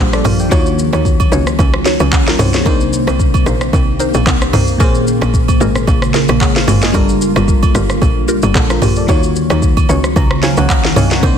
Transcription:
Already playing: ambient pad F3 A#3 D4 G4, fm electric piano G3 D4 F4 A4 A#4
0.00 log drum bass A#1, fm electric piano G4 C5
0.13 fm electric piano A4 D5, cross-stick, shaker
0.24 log drum bass A#1, synth pluck F4 G4 A#4, fm electric piano C5 F5, mid tom, open hi-hat, high agogo, shaker
0.39 fm electric piano D5 G5, shaker
0.49 log drum bass D#2, fm electric piano D#3 A#3 F4 F#4, ambient pad D#3 F#3 A#3 C#4, synth pluck D#4 F#4 C#5, kick, high agogo, shaker
0.54 fm electric piano C#5
0.66 shaker
0.79 shaker
0.93 log drum bass D#2, synth pluck D#4 F#4 C#5, cross-stick, high agogo, shaker
1.05 kick, shaker
1.20 kick, high agogo, shaker
1.32 log drum bass C#2, synth pluck D#4 F#4 C#5, shaker
1.47 cross-stick, shaker
1.59 log drum bass C#2, kick, high agogo, shaker
1.74 cross-stick
1.85 synth pluck D#4 F#4 C#5, snare, shaker
2.00 log drum bass C#2, high agogo, shaker
2.12 kick, clap, low woodblock, shaker
2.27 fm electric piano F4 A#4, snare, shaker
2.39 log drum bass C2, synth pluck D#4 F#4 C#5, fm electric piano F#4 C5, mid tom, open hi-hat, high agogo, shaker
2.53 fm electric piano G#4 C#5, snare, shaker
2.64 log drum bass C2, fm electric piano C3 A#3 D4 D#4, ambient pad C4 G4, synth pluck D#4 A#4 C5, kick, high agogo, shaker
2.69 fm electric piano C5
2.81 shaker
2.93 shaker
3.07 log drum bass C2, synth pluck D#4 A#4 C5, cross-stick, high agogo, shaker
3.20 kick, shaker
3.34 kick, high agogo, shaker
3.46 log drum bass A#1, synth pluck D#4 A#4 C5, cross-stick, shaker
3.61 cross-stick, shaker
3.73 log drum bass C2, kick, high agogo, shaker
4.00 synth pluck D#4 A#4 C5, shaker
4.14 log drum bass A#1, high agogo, shaker
4.27 log drum bass C2, kick, clap, low woodblock, shaker
4.41 cross-stick, shaker
4.53 log drum bass C2, synth pluck D#4 A#4 C5, mid tom, open hi-hat, high agogo, shaker
4.67 shaker
4.78 log drum bass A#1, fm electric piano A#2 A#3 C#4 G#4, ambient pad C#3 G#3 F4, synth pluck C#4 G#4 A#4, kick, high agogo, shaker
4.83 fm electric piano C5
4.95 shaker
5.07 shaker
5.21 log drum bass A#1, synth pluck C#4 G#4 A#4, cross-stick, high agogo, shaker
5.34 kick, shaker
5.48 kick, high agogo, shaker
5.60 log drum bass G#1, synth pluck C#4 G#4 A#4, shaker
5.75 cross-stick, shaker
5.87 log drum bass A#1, kick, high agogo, shaker
6.02 cross-stick, shaker
6.14 synth pluck C#4 G#4 A#4, snare, shaker
6.28 log drum bass A#1, cross-stick, high agogo, shaker
6.41 fm electric piano G#4 C#5, kick, clap, low woodblock, shaker
6.56 fm electric piano C5 F5, snare, shaker
6.67 log drum bass G#1, synth pluck C#4 G#4 A#4, mid tom, open hi-hat, high agogo, shaker
6.82 fm electric piano D#5 G#5, snare, shaker
6.92 log drum bass G1, ambient pad D3 G3, fm electric piano G3 D4 F4 A4, synth pluck F4 G4 A#4, kick, high agogo, shaker
6.98 fm electric piano A#4
7.09 shaker
7.22 shaker
7.36 log drum bass G1, synth pluck F4 G4 A#4, cross-stick, high agogo, shaker
7.48 kick, shaker
7.63 kick, high agogo, shaker
7.75 log drum bass G1, synth pluck F4 G4 A#4, cross-stick, shaker
7.90 cross-stick, shaker
8.02 log drum bass A#1, kick, high agogo, shaker
8.28 synth pluck F4 G4 A#4, shaker
8.42 log drum bass G1, high agogo, shaker
8.55 log drum bass A#1, fm electric piano D4 A4, kick, clap, low woodblock, shaker
8.70 fm electric piano F4 A#4, cross-stick, shaker
8.82 log drum bass A#1, synth pluck F4 G4 A#4, fm electric piano G4 C5, mid tom, open hi-hat, high agogo, shaker
8.96 fm electric piano A4 D5, shaker
9.07 log drum bass D#2, ambient pad C#3 D#3 F#3, fm electric piano D#3 A#3 F4 F#4, synth pluck D#4 F#4 C#5, kick, high agogo, shaker
9.12 fm electric piano C#5
9.23 shaker
9.36 shaker
9.50 log drum bass D#2, synth pluck D#4 F#4 C#5, cross-stick, high agogo, shaker
9.62 kick, shaker
9.77 kick, high agogo, shaker
9.89 log drum bass C#2, synth pluck D#4 F#4 C#5, fm electric piano C#6, shaker
10.04 cross-stick, shaker
10.16 log drum bass C#2, fm electric piano A#5, kick, high agogo, shaker
10.31 cross-stick
10.42 synth pluck D#4 F#4 C#5, fm electric piano C5 F5 G#5, snare, shaker
10.57 log drum bass C#2, fm electric piano C#5 F#5, high agogo, shaker
10.69 fm electric piano F5 F#5 A#5, kick, clap, low woodblock, shaker
10.84 snare, shaker
10.96 log drum bass C2, synth pluck D#4 F#4 C#5, fm electric piano D#5 F5 G#5, mid tom, open hi-hat, high agogo, shaker
11.10 fm electric piano C#5 F#5, snare, shaker
11.21 log drum bass C2, fm electric piano C3 A#3 D4 D#4, synth pluck D#4 A#4 C5, kick, high agogo, shaker
11.26 fm electric piano C5

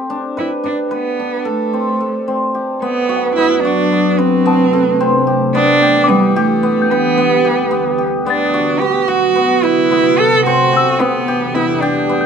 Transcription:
Already playing: hammered dulcimer C4 G4 A4
0.10 hammered dulcimer D4
0.37 cello E4, hammered dulcimer B4
0.64 hammered dulcimer D4, cello D4
0.91 cello B3, hammered dulcimer B4
1.20 hammered dulcimer D4
1.45 cello A3, hammered dulcimer A4
1.73 hammered dulcimer C4
2.00 hammered dulcimer A4
2.28 hammered dulcimer C4
2.55 hammered dulcimer G4
2.82 ambient pad F#3 D4 B4, hammered dulcimer B3, cello B3
3.09 hammered dulcimer F#4
3.17 celesta F#5
3.36 hammered dulcimer B3, cello E4
3.64 cello D4, hammered dulcimer F#4
3.92 hammered dulcimer B3
4.18 ambient pad C3 A3 C4, cello C4, hammered dulcimer B4
4.46 hammered dulcimer B3, celesta A5
4.73 hammered dulcimer A4
5.00 hammered dulcimer C4
5.27 hammered dulcimer G4
5.55 ambient pad E3 D4 G4, hammered dulcimer B3, cello D4
5.82 hammered dulcimer G4
6.04 celesta D6
6.09 cello G3, hammered dulcimer B3
6.36 cello A3, hammered dulcimer G4
6.63 hammered dulcimer B3
6.82 celesta G6
6.90 ambient pad D3 B3, cello B3, hammered dulcimer B4
7.18 hammered dulcimer B3
7.45 hammered dulcimer G4
7.71 hammered dulcimer B3
7.98 hammered dulcimer G4
8.26 hammered dulcimer B3, cello D4, ambient pad F#4, celesta A6
8.54 hammered dulcimer F#4
8.79 hammered dulcimer B3, cello G4
9.08 hammered dulcimer F#4, cello F#4
9.35 hammered dulcimer B3
9.63 ambient pad C3 A4, cello E4, hammered dulcimer B4
9.91 hammered dulcimer B3
10.19 cello A4, hammered dulcimer A4
10.46 hammered dulcimer C4, cello F#4
10.73 hammered dulcimer G4
10.77 celesta E6
11.00 ambient pad E3 D4 G4, hammered dulcimer B3, cello B3
11.28 hammered dulcimer G4
11.54 hammered dulcimer B3, cello E4
11.80 cello D4, hammered dulcimer G4
12.09 hammered dulcimer B3
12.21 celesta G6

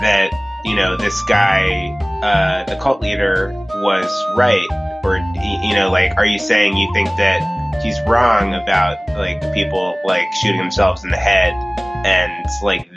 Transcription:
Already playing: fingered electric bass A#1, flute A#5
0.00 twelve-string acoustic guitar D4
0.32 twelve-string acoustic guitar D4, kick, closed hi-hat
0.66 fingered electric bass A#1, twelve-string acoustic guitar F4, flute D6, snare, closed hi-hat
0.83 fingered electric bass A#1, flute F6
0.88 flute D6
0.99 twelve-string acoustic guitar D4, flute C6, snare, closed hi-hat
1.05 flute D6
1.33 fingered electric bass A#2, twelve-string acoustic guitar C4, closed hi-hat
1.50 fingered electric bass D2
1.67 twelve-string acoustic guitar F4, flute F5, kick, closed hi-hat
2.00 fingered electric bass D#2, twelve-string acoustic guitar G4, flute A5, kick, closed hi-hat
2.34 fingered electric bass D#3, twelve-string acoustic guitar F4, flute A5, kick, closed hi-hat
2.41 flute G5
2.67 fingered electric bass A#1, twelve-string acoustic guitar D#4, snare, closed hi-hat
3.01 fingered electric bass A#1, twelve-string acoustic guitar D#4, flute D#5, kick, closed hi-hat
3.35 fingered electric bass A#1, twelve-string acoustic guitar F4, snare, closed hi-hat
3.69 twelve-string acoustic guitar D#4, flute D#6, closed hi-hat
4.02 twelve-string acoustic guitar D#4, snare, closed hi-hat
4.35 fingered electric bass G2, twelve-string acoustic guitar D4, closed hi-hat
4.69 fingered electric bass D#2, twelve-string acoustic guitar D#4, flute G5, kick, snare, closed hi-hat
5.03 fingered electric bass F2, twelve-string acoustic guitar C4, flute A5, kick, closed hi-hat
5.36 twelve-string acoustic guitar F4, flute G5, kick, closed hi-hat
5.71 twelve-string acoustic guitar F4, snare, closed hi-hat
5.88 fingered electric bass F2
6.04 twelve-string acoustic guitar D4, flute F5, kick, closed hi-hat
6.38 twelve-string acoustic guitar D#4, snare, closed hi-hat
6.72 fingered electric bass F2, twelve-string acoustic guitar F4, flute A5, closed hi-hat
6.89 fingered electric bass F2, flute A5 C6
7.05 twelve-string acoustic guitar D4, flute G#5, snare, closed hi-hat
7.09 flute A5
7.40 fingered electric bass F3, twelve-string acoustic guitar C4, snare, closed hi-hat
7.57 fingered electric bass D2
7.73 twelve-string acoustic guitar F4, flute D5, kick, snare, closed hi-hat
8.07 fingered electric bass G2, twelve-string acoustic guitar G4, kick, closed hi-hat
8.40 fingered electric bass G3, twelve-string acoustic guitar F4, flute F5, kick, snare, closed hi-hat
8.74 fingered electric bass D2, twelve-string acoustic guitar D4, snare, closed hi-hat
9.07 fingered electric bass D2, twelve-string acoustic guitar D3, flute D#5, kick, closed hi-hat
9.41 fingered electric bass D2, twelve-string acoustic guitar D#4, flute D5, snare, closed hi-hat
9.75 twelve-string acoustic guitar D4, closed hi-hat
10.08 twelve-string acoustic guitar D4, flute A5, snare, closed hi-hat
10.42 fingered electric bass A#2, twelve-string acoustic guitar C4, closed hi-hat
10.76 fingered electric bass F2, twelve-string acoustic guitar D4, kick, closed hi-hat
11.10 fingered electric bass A#1, twelve-string acoustic guitar D4, flute G#5, kick, closed hi-hat
11.44 twelve-string acoustic guitar F4, kick, closed hi-hat
11.77 twelve-string acoustic guitar F4, snare, closed hi-hat
11.95 fingered electric bass A#1
12.11 twelve-string acoustic guitar D4, closed hi-hat
12.45 twelve-string acoustic guitar D4, kick, closed hi-hat
12.78 fingered electric bass A#1, twelve-string acoustic guitar F4, closed hi-hat

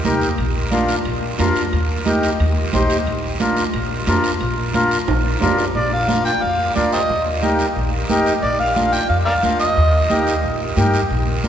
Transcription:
0.04 upright bass C2, accordion D#4 G4 A#4, high conga, short guiro
0.21 short guiro
0.37 upright bass A#1, high conga, high timbale, long guiro
0.71 accordion D4 F4 A#4, high conga, high timbale, short guiro
0.89 high timbale, short guiro
1.05 upright bass A#1, high conga, high timbale, long guiro
1.39 upright bass F2, accordion D4 F4 A#4, high conga, high timbale, low timbale, short guiro
1.56 high timbale, short guiro
1.73 upright bass D#2, high conga, high timbale, long guiro
2.05 accordion D#4 G4 A#4, high conga, high timbale, short guiro
2.23 high timbale, short guiro
2.40 upright bass D#2, high conga, high timbale, long guiro
2.73 upright bass A#1, accordion D#4 G4 C5, high conga, high timbale, low timbale, short guiro
2.90 high timbale, short guiro
3.06 upright bass A#1, high conga, high timbale, long guiro
3.40 accordion D4 F4 A#4, high conga, high timbale, short guiro
3.57 high timbale, short guiro
3.74 upright bass A#1, high conga, high timbale, long guiro
4.07 upright bass F2, accordion D4 F4 A#4, high conga, high timbale, low timbale, short guiro
4.24 high timbale, short guiro
4.41 upright bass A#1, high conga, high timbale, long guiro
4.74 accordion D4 F4 A#4, high conga, high timbale, short guiro
4.91 high timbale, short guiro
5.08 upright bass A#1, high conga, high timbale, long guiro
5.24 high timbale
5.41 upright bass F2, accordion D4 F4 A#4, high conga, low timbale, short guiro
5.58 low timbale, short guiro
5.75 upright bass A#1, harmonica D5, high conga, long guiro
5.93 harmonica F5
6.08 accordion D4 F4 A#4, harmonica F5, high conga, short guiro
6.25 harmonica G5, short guiro
6.42 upright bass F2, harmonica F5, high conga, long guiro
6.75 upright bass D2, accordion D4 F4 A#4, harmonica D5, high conga, short guiro
6.93 harmonica G4 C5 D#5, short guiro
7.09 upright bass D#2, high conga, long guiro
7.42 accordion D#4 G4 A#4, high conga, short guiro
7.59 short guiro
7.76 upright bass A#1, high conga, long guiro
8.09 upright bass F2, accordion D#4 G4 A#4, high conga, short guiro
8.26 short guiro
8.42 upright bass A#1, harmonica D5, high conga, long guiro
8.60 harmonica F5
8.75 accordion D4 F4 A#4, harmonica F5, high conga, short guiro
8.93 harmonica G5, short guiro
9.09 upright bass F2, harmonica F5, high conga, long guiro
9.25 harmonica A#4 D5 F5
9.43 upright bass D2, accordion D4 F4 A#4, high conga, short guiro
9.60 harmonica D#5, short guiro
9.76 upright bass D#2, high conga, long guiro
10.10 accordion D#4 G4 A#4, high conga, short guiro
10.27 short guiro
10.43 upright bass A#1, high conga, long guiro
10.77 upright bass G2, accordion D#4 G4 A#4, high conga, short guiro
10.94 short guiro
11.10 upright bass A#1, high conga, long guiro
11.44 accordion D4 F4, high conga, short guiro

